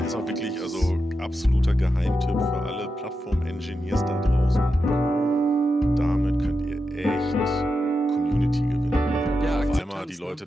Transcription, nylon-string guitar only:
0, 0, Header, 1, 2, 480
1, 0, Start_track
1, 0, Key_signature, 1, "minor"
1, 0, Tempo, 625000
1, 1827, Time_signature, 4, 2, 24, 8
1, 7518, End_track
2, 0, Start_track
2, 0, Title_t, "Nylon-string guitar"
2, 0, Program_c, 0, 24
2, 0, Note_on_c, 0, 59, 86
2, 0, Note_on_c, 0, 64, 82
2, 0, Note_on_c, 0, 66, 78
2, 0, Note_on_c, 0, 67, 82
2, 0, Note_on_c, 0, 74, 90
2, 1543, Note_off_c, 0, 59, 0
2, 1551, Note_off_c, 0, 64, 0
2, 1558, Note_off_c, 0, 66, 0
2, 1564, Note_off_c, 0, 67, 0
2, 1571, Note_off_c, 0, 74, 0
2, 1573, Note_on_c, 0, 59, 66
2, 1578, Note_on_c, 0, 64, 62
2, 1587, Note_on_c, 0, 66, 62
2, 1594, Note_on_c, 0, 67, 62
2, 1597, Note_off_c, 0, 64, 0
2, 1600, Note_on_c, 0, 78, 77
2, 1787, Note_off_c, 0, 59, 0
2, 1796, Note_on_c, 0, 59, 91
2, 1800, Note_off_c, 0, 66, 0
2, 1804, Note_off_c, 0, 67, 0
2, 1807, Note_off_c, 0, 78, 0
2, 1810, Note_on_c, 0, 64, 82
2, 1824, Note_on_c, 0, 66, 85
2, 1838, Note_on_c, 0, 67, 81
2, 1850, Note_off_c, 0, 64, 0
2, 1854, Note_on_c, 0, 76, 94
2, 2985, Note_off_c, 0, 59, 0
2, 2999, Note_off_c, 0, 66, 0
2, 3006, Note_off_c, 0, 67, 0
2, 3009, Note_on_c, 0, 59, 71
2, 3013, Note_off_c, 0, 76, 0
2, 3016, Note_on_c, 0, 64, 63
2, 3023, Note_on_c, 0, 66, 64
2, 3030, Note_on_c, 0, 67, 63
2, 3037, Note_on_c, 0, 74, 73
2, 3471, Note_off_c, 0, 59, 0
2, 3475, Note_off_c, 0, 64, 0
2, 3478, Note_off_c, 0, 66, 0
2, 3482, Note_off_c, 0, 67, 0
2, 3485, Note_off_c, 0, 74, 0
2, 3490, Note_on_c, 0, 59, 78
2, 3496, Note_on_c, 0, 64, 79
2, 3503, Note_on_c, 0, 66, 74
2, 3511, Note_on_c, 0, 67, 75
2, 3516, Note_off_c, 0, 64, 0
2, 3519, Note_on_c, 0, 76, 87
2, 3568, Note_off_c, 0, 59, 0
2, 3575, Note_off_c, 0, 66, 0
2, 3579, Note_off_c, 0, 67, 0
2, 3583, Note_off_c, 0, 76, 0
2, 3713, Note_on_c, 0, 59, 88
2, 3729, Note_on_c, 0, 62, 87
2, 3742, Note_on_c, 0, 66, 81
2, 3757, Note_on_c, 0, 69, 80
2, 3770, Note_on_c, 0, 74, 95
2, 5383, Note_off_c, 0, 59, 0
2, 5391, Note_off_c, 0, 62, 0
2, 5398, Note_off_c, 0, 66, 0
2, 5405, Note_off_c, 0, 69, 0
2, 5409, Note_on_c, 0, 59, 69
2, 5412, Note_off_c, 0, 74, 0
2, 5417, Note_on_c, 0, 62, 65
2, 5425, Note_on_c, 0, 66, 63
2, 5431, Note_on_c, 0, 69, 66
2, 5438, Note_on_c, 0, 78, 83
2, 5627, Note_off_c, 0, 59, 0
2, 5635, Note_off_c, 0, 62, 0
2, 5636, Note_on_c, 0, 59, 87
2, 5639, Note_off_c, 0, 66, 0
2, 5642, Note_off_c, 0, 69, 0
2, 5646, Note_off_c, 0, 78, 0
2, 5651, Note_on_c, 0, 62, 86
2, 5665, Note_on_c, 0, 66, 77
2, 5679, Note_on_c, 0, 69, 82
2, 5693, Note_on_c, 0, 76, 102
2, 6825, Note_off_c, 0, 59, 0
2, 6832, Note_off_c, 0, 62, 0
2, 6839, Note_off_c, 0, 66, 0
2, 6846, Note_off_c, 0, 69, 0
2, 6851, Note_on_c, 0, 59, 83
2, 6853, Note_off_c, 0, 76, 0
2, 6857, Note_on_c, 0, 62, 74
2, 6865, Note_on_c, 0, 66, 78
2, 6872, Note_on_c, 0, 69, 79
2, 6878, Note_on_c, 0, 74, 95
2, 6957, Note_off_c, 0, 59, 0
2, 6960, Note_off_c, 0, 62, 0
2, 6964, Note_off_c, 0, 66, 0
2, 6966, Note_on_c, 0, 59, 83
2, 6968, Note_off_c, 0, 69, 0
2, 6971, Note_off_c, 0, 74, 0
2, 6980, Note_on_c, 0, 62, 74
2, 6994, Note_on_c, 0, 66, 73
2, 7010, Note_on_c, 0, 69, 73
2, 7023, Note_on_c, 0, 74, 85
2, 7518, Note_off_c, 0, 59, 0
2, 7518, Note_off_c, 0, 62, 0
2, 7518, Note_off_c, 0, 66, 0
2, 7518, Note_off_c, 0, 69, 0
2, 7518, Note_off_c, 0, 74, 0
2, 7518, End_track
0, 0, End_of_file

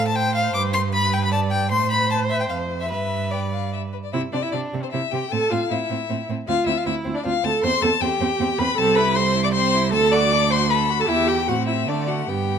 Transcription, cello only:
0, 0, Header, 1, 2, 480
1, 0, Start_track
1, 0, Tempo, 388350
1, 674, Time_signature, 3, 2, 24, 8
1, 2604, Tempo, 402955
1, 5964, Tempo, 385109
1, 13644, Tempo, 400802
1, 15439, End_track
2, 0, Start_track
2, 0, Title_t, "Cello"
2, 0, Program_c, 0, 42
2, 0, Note_on_c, 0, 45, 77
2, 666, Note_off_c, 0, 45, 0
2, 673, Note_on_c, 0, 43, 81
2, 2115, Note_on_c, 0, 45, 70
2, 2134, Note_off_c, 0, 43, 0
2, 3072, Note_off_c, 0, 45, 0
2, 3079, Note_on_c, 0, 41, 57
2, 3566, Note_on_c, 0, 43, 64
2, 3584, Note_off_c, 0, 41, 0
2, 4781, Note_off_c, 0, 43, 0
2, 5023, Note_on_c, 0, 48, 69
2, 5117, Note_off_c, 0, 48, 0
2, 5260, Note_on_c, 0, 48, 61
2, 5353, Note_off_c, 0, 48, 0
2, 5496, Note_on_c, 0, 48, 61
2, 5589, Note_off_c, 0, 48, 0
2, 5735, Note_on_c, 0, 48, 64
2, 5828, Note_off_c, 0, 48, 0
2, 5975, Note_on_c, 0, 48, 65
2, 6071, Note_off_c, 0, 48, 0
2, 6211, Note_on_c, 0, 48, 63
2, 6307, Note_off_c, 0, 48, 0
2, 6458, Note_on_c, 0, 45, 70
2, 6553, Note_off_c, 0, 45, 0
2, 6696, Note_on_c, 0, 45, 63
2, 6792, Note_off_c, 0, 45, 0
2, 6934, Note_on_c, 0, 45, 61
2, 7030, Note_off_c, 0, 45, 0
2, 7176, Note_on_c, 0, 45, 59
2, 7272, Note_off_c, 0, 45, 0
2, 7417, Note_on_c, 0, 45, 68
2, 7513, Note_off_c, 0, 45, 0
2, 7657, Note_on_c, 0, 45, 69
2, 7753, Note_off_c, 0, 45, 0
2, 7900, Note_on_c, 0, 38, 76
2, 7995, Note_off_c, 0, 38, 0
2, 8135, Note_on_c, 0, 38, 71
2, 8231, Note_off_c, 0, 38, 0
2, 8380, Note_on_c, 0, 38, 70
2, 8475, Note_off_c, 0, 38, 0
2, 8625, Note_on_c, 0, 38, 70
2, 8719, Note_off_c, 0, 38, 0
2, 8864, Note_on_c, 0, 38, 73
2, 8959, Note_off_c, 0, 38, 0
2, 9102, Note_on_c, 0, 38, 79
2, 9197, Note_off_c, 0, 38, 0
2, 9339, Note_on_c, 0, 40, 88
2, 9434, Note_off_c, 0, 40, 0
2, 9572, Note_on_c, 0, 40, 79
2, 9667, Note_off_c, 0, 40, 0
2, 9809, Note_on_c, 0, 40, 80
2, 9904, Note_off_c, 0, 40, 0
2, 10048, Note_on_c, 0, 40, 73
2, 10144, Note_off_c, 0, 40, 0
2, 10289, Note_on_c, 0, 40, 87
2, 10385, Note_off_c, 0, 40, 0
2, 10529, Note_on_c, 0, 40, 84
2, 10625, Note_off_c, 0, 40, 0
2, 10771, Note_on_c, 0, 36, 90
2, 12202, Note_on_c, 0, 38, 91
2, 12220, Note_off_c, 0, 36, 0
2, 13642, Note_off_c, 0, 38, 0
2, 13650, Note_on_c, 0, 40, 86
2, 14114, Note_on_c, 0, 45, 76
2, 14132, Note_off_c, 0, 40, 0
2, 14585, Note_on_c, 0, 50, 67
2, 14603, Note_off_c, 0, 45, 0
2, 15072, Note_off_c, 0, 50, 0
2, 15082, Note_on_c, 0, 43, 65
2, 15439, Note_off_c, 0, 43, 0
2, 15439, End_track
0, 0, End_of_file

